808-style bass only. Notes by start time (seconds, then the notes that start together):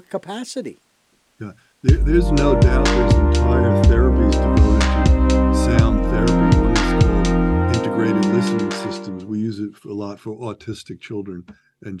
1.89 G1
2.62 G1
3.11 D2
3.59 G2
3.84 C2
4.57 C2
5.06 C2
5.79 F1
6.52 F1
7.01 F1
7.50 F2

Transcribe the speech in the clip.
capacity. Yeah, there, there's no doubt there's entire therapies devoted to sound therapy. One is called integrated listening systems. We use it a lot for autistic children and